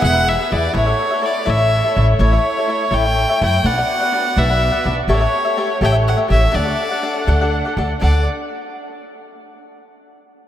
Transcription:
Already playing: violin section B3 E4 G#4
0.00 upright bass E1, cavaquinho E4 G#4 B4 E5, violin F#5
0.14 cavaquinho G#4 B4 E5
0.29 violin E5
0.39 cavaquinho G#4 B4 E5
0.50 upright bass E2, cavaquinho E4 G#4 B4 E5, violin D5
0.73 upright bass A1, violin section A3 C#5, cavaquinho E4 A4 C#5 E5, violin C#5
0.86 cavaquinho A4 C#5 E5
1.11 cavaquinho A4 C#5 E5
1.22 cavaquinho E4 A4 C#5 E5
1.26 violin D5
1.45 upright bass A1, cavaquinho E4 A4 C#5 E5
1.50 violin E5
1.58 cavaquinho A4 C#5 E5
1.84 cavaquinho A4 C#5 E5
1.96 upright bass A1, cavaquinho E4 A4 C#5 E5
2.19 upright bass A1, cavaquinho E4 A4 C#5 E5, violin C#5
2.33 cavaquinho A4 C#5 E5
2.57 cavaquinho A4 C#5 E5
2.68 cavaquinho E4 A4 C#5 E5
2.91 upright bass A1, cavaquinho E4 A4 C#5 E5, violin G5
3.05 cavaquinho A4 C#5 E5
3.29 cavaquinho A4 C#5 E5
3.41 upright bass F#2, cavaquinho E4 A4 C#5 E5, violin G5
3.64 upright bass B1, violin section B3 F#4 D5, cavaquinho D4 B4 D5 F#5, violin F#5
3.78 cavaquinho B4 D5 F#5
4.01 cavaquinho B4 D5 F#5
4.12 cavaquinho D4 B4 D5 F#5
4.36 upright bass B1, cavaquinho D4 B4 D5 F#5, violin E5
4.50 cavaquinho B4 D5 F#5
4.72 cavaquinho B4 D5 F#5
4.84 upright bass B1, cavaquinho D4 B4 D5 F#5
5.08 upright bass A1, violin section A3 G4 C#5, cavaquinho G4 A4 C#5 E5, violin C#5
5.20 cavaquinho A4 C#5 E5
5.45 cavaquinho A4 C#5 E5
5.57 cavaquinho G4 A4 C#5 E5
5.81 upright bass A1, cavaquinho G4 A4 C#5 E5, violin G5
5.92 cavaquinho A4 C#5 E5
6.08 violin F#5
6.17 cavaquinho A4 C#5 E5
6.28 upright bass A1, cavaquinho G4 A4 C#5 E5, violin E5
6.52 upright bass D2, cavaquinho D4 A4 D5 F#5, violin section D4 A4 F#5, violin D5
6.65 cavaquinho A4 D5 F#5
6.91 cavaquinho A4 D5 F#5
7.03 cavaquinho D4 A4 D5 F#5
7.27 upright bass D2, cavaquinho D4 A4 D5 F#5
7.41 cavaquinho A4 D5 F#5
7.65 cavaquinho A4 D5 F#5
7.77 upright bass D2, cavaquinho D4 A4 D5 F#5
7.99 upright bass D2, violin section D4 A4 F#5, cavaquinho D4 A4 D5 F#5, violin D5

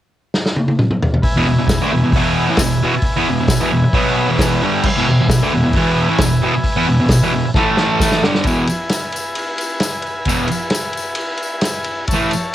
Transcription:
0.34 snare
0.46 snare
0.56 high tom
0.68 high tom
0.79 mid tom
0.91 mid tom
1.02 floor tom
1.14 floor tom
1.22 transistor combo organ B4 E5 G#5, kick, open hi-hat
1.36 distorted electric guitar E2 B2
1.47 distorted electric guitar E2 B2
1.58 distorted electric guitar E2 B2
1.68 kick, snare, open hi-hat, tambourine
1.81 distorted electric guitar D3 A3
1.93 distorted electric guitar E2 B2
2.04 distorted electric guitar E2 B2
2.12 distorted electric guitar E2 B2 E3, kick, open hi-hat
2.49 distorted electric guitar A2 E3
2.57 distorted electric guitar E2, kick, snare, open hi-hat, tambourine
2.61 distorted electric guitar B2
2.83 distorted electric guitar E2 B2
2.95 muted distorted electric guitar stroke
3.02 kick, open hi-hat
3.17 distorted electric guitar E3 B3
3.29 distorted electric guitar E2 B2
3.40 distorted electric guitar E2 B2
3.48 kick, snare, open hi-hat, tambourine
3.61 distorted electric guitar E2 B2
3.73 distorted electric guitar E2 B2
3.84 muted distorted electric guitar stroke
3.93 distorted electric guitar B2 F#3 B3, kick, open hi-hat
4.15 transistor combo organ B5
4.28 distorted electric guitar E2 B2 E3
4.38 transistor combo organ G#5, kick, snare, open hi-hat, tambourine
4.61 distorted electric guitar G2 D3 G3, transistor combo organ G#5
4.82 transistor combo organ B4 E5 G#5, kick, crash
4.97 distorted electric guitar E2 B2
5.09 distorted electric guitar E2 B2
5.21 distorted electric guitar E2 B2
5.29 kick, snare, open hi-hat, tambourine
5.42 distorted electric guitar D3 A3
5.53 distorted electric guitar E2 B2
5.64 distorted electric guitar E2 B2
5.73 distorted electric guitar E2 B2 E3, kick, open hi-hat
6.09 distorted electric guitar A2 E3
6.18 distorted electric guitar E2 B2, kick, snare, open hi-hat, tambourine
6.42 distorted electric guitar E2 B2
6.55 muted distorted electric guitar stroke
6.64 kick, open hi-hat
6.76 distorted electric guitar E3 B3
6.89 distorted electric guitar E2 B2
7.00 distorted electric guitar E2 B2
7.09 kick, snare, open hi-hat, tambourine
7.23 distorted electric guitar E2 B2
7.34 distorted electric guitar E2 B2
7.45 muted distorted electric guitar stroke
7.54 distorted electric guitar A2 E3 A3, transistor combo organ A4 E5 A5, kick, snare
7.77 snare
8.00 kick, snare, tambourine
8.12 snare
8.22 distorted electric guitar G2 D3 G3, snare
8.35 snare
8.44 distorted electric guitar E2 B2, transistor combo organ B4 E5 G#5, kick, ride, tambourine
8.48 distorted electric guitar E3
8.67 ride, tambourine
8.89 snare, ride, tambourine
9.12 ride, tambourine
9.35 ride, tambourine
9.58 ride, tambourine
9.80 snare, ride, tambourine
10.02 ride
10.07 tambourine
10.25 distorted electric guitar E2 B2 E3, kick, ride, tambourine
10.48 ride, tambourine
10.70 snare, ride
10.75 tambourine
10.93 ride
10.97 tambourine
11.15 ride
11.20 tambourine
11.37 ride
11.43 tambourine
11.61 snare, ride, tambourine
11.84 ride, tambourine
12.08 transistor combo organ C#5 E5 A5, kick, ride, tambourine
12.12 distorted electric guitar A2 E3 A3
12.31 ride, tambourine

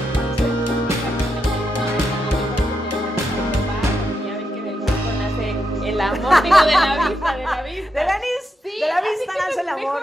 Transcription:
Already playing: upright bass C2, grand piano D#3, saxophone section C#4 G4 C5, tonewheel organ A#4 D#5 G5
0.14 grand piano A#3 C#4 D#4 G4 A#4, kick, ride bell, tambourine
0.38 upright bass A#1, grand piano A#3 C#4 D#4 G4 C5, saxophone section C#4 G4 A#4, kick, ride bell, tambourine
0.66 grand piano A#3 C#4 D#4 G4 A#4, ride bell, tambourine
0.90 upright bass A#1, snare, clap, ride bell, tambourine
1.05 grand piano A#3 C#4 D#4 G4 A#4
1.19 saxophone section C4 D#4 G#4, kick, snare, ride bell, tambourine
1.44 upright bass G#1, grand piano G#2 G#3 C4 D#4 G4 G#4, tonewheel organ G#4 C6, kick, ride bell, tambourine
1.75 upright bass A#1, grand piano G#3 C4 D#4 G#4 G5, ride bell, tambourine
1.86 snare
1.99 upright bass C2, kick, snare, clap, ride bell, tambourine
2.31 grand piano G#3 C4 D#4 G4 A#4, kick, ride bell, tambourine
2.57 upright bass D#2, grand piano G#3 C4 D#4 G4 A#4, kick, ride bell, tambourine
2.91 grand piano G#3 C4 D#4 G4 G#4, ride bell, tambourine
3.18 upright bass F#1, snare, clap, ride bell, tambourine
3.37 grand piano G#3 C4 D#4 G4 A#4
3.54 upright bass G1, kick, ride bell, tambourine
3.82 upright bass G#1, grand piano G#1 G#3 C4, tonewheel organ G#3 C4 D#4 G4 D#5, kick, snare, clap
3.86 grand piano D#4 G4
4.86 upright bass G#1, grand piano G#1 G#3 C4, kick, clap, crash
4.90 grand piano D#4 G4

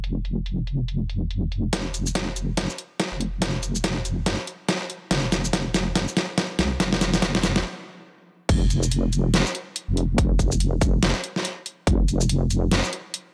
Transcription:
Already playing: wobble bass F1
0.04 closed hi-hat
0.25 closed hi-hat
0.46 closed hi-hat
0.67 closed hi-hat
0.88 closed hi-hat
1.10 closed hi-hat
1.31 closed hi-hat
1.52 closed hi-hat
1.73 wobble bass F1, kick, snare, closed hi-hat
1.94 closed hi-hat, shaker
2.06 shaker
2.15 kick, snare, closed hi-hat
2.36 closed hi-hat, shaker
2.57 kick, snare, closed hi-hat
2.70 shaker
2.78 closed hi-hat
3.00 kick, snare, closed hi-hat
3.12 wobble bass F1
3.21 closed hi-hat
3.42 wobble bass F1, kick, snare, closed hi-hat
3.63 closed hi-hat, shaker
3.75 shaker
3.84 kick, snare, closed hi-hat
4.05 closed hi-hat, shaker
4.26 kick, snare, closed hi-hat
4.47 closed hi-hat
4.69 kick, snare, closed hi-hat
4.90 closed hi-hat
5.11 wobble bass F1, kick, snare, closed hi-hat
5.32 snare, closed hi-hat, shaker
5.45 shaker
5.53 kick, snare, closed hi-hat
5.74 snare, closed hi-hat, shaker
5.95 kick, snare, closed hi-hat
6.08 shaker
6.17 snare, closed hi-hat
6.38 kick, snare, closed hi-hat
6.59 wobble bass C2, snare, closed hi-hat
6.80 wobble bass F1, kick, snare, closed hi-hat
6.93 snare
7.01 snare, closed hi-hat, shaker
7.14 snare, shaker
7.22 kick, snare, closed hi-hat
7.35 snare
7.43 snare, closed hi-hat, shaker
7.56 snare
8.49 wobble bass F1, kick, closed hi-hat, crash
8.70 closed hi-hat, shaker
8.83 shaker
8.91 closed hi-hat
9.13 closed hi-hat, shaker
9.34 snare, closed hi-hat
9.46 shaker
9.55 closed hi-hat
9.76 closed hi-hat
9.88 wobble bass F1
9.97 closed hi-hat
10.18 wobble bass F1, kick, closed hi-hat
10.39 kick, closed hi-hat, shaker
10.52 shaker
10.60 closed hi-hat
10.81 kick, closed hi-hat, shaker
11.03 snare, closed hi-hat
11.24 closed hi-hat
11.36 snare
11.45 closed hi-hat
11.66 closed hi-hat
11.87 wobble bass F1, kick, closed hi-hat
12.08 closed hi-hat, shaker
12.21 shaker
12.29 closed hi-hat
12.51 closed hi-hat, shaker
12.71 snare, closed hi-hat
12.84 shaker
12.93 closed hi-hat
13.14 closed hi-hat

